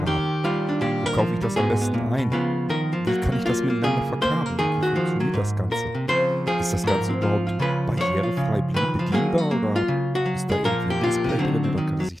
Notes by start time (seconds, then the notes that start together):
0.06 D#3 G4
0.44 G3 F4
0.69 D4
0.81 A#2 G4
1.06 A#4
1.18 F3
1.42 G3
1.56 G#2 G#3 B3 F#4 G#4
1.81 B3
1.94 A#2
2.18 B2
2.32 C#3 F3 B3 F4
2.69 D#3 A#4
2.93 F3
3.07 F#3 A#3 F#4
3.32 A#3
3.46 A#3 F4
3.70 A#3
3.83 C#3 G#4
4.22 A#3 C5
4.46 A#4
4.59 D#3 G#4
4.83 F#4
4.96 F3
5.20 F#3
5.34 G#2
5.71 A#2 A#4
5.95 C3
6.08 C#3 F3 C4 F4 C5
6.47 F3 G#4
6.84 G#2 A#4
7.09 C4
7.22 F3 F4
7.47 F4
7.59 C#3 F3 C#4 F4 B4
7.97 F3 C#5
8.23 F4
8.37 C#3
8.74 D#3 B4
8.99 F3
9.12 F#3 A#3 C#4 G#4
9.38 F#4
9.51 A#3
9.76 F4
9.88 C#3
10.15 F#4
10.26 F#3
10.50 G#3 G#4
10.64 A#2 F3 A#3 F4 A#4
10.90 G4
11.01 A#2 F4
11.24 C3
11.29 D#4
11.39 D3 F#3 C4
11.64 C4
11.78 D#3
12.00 F#3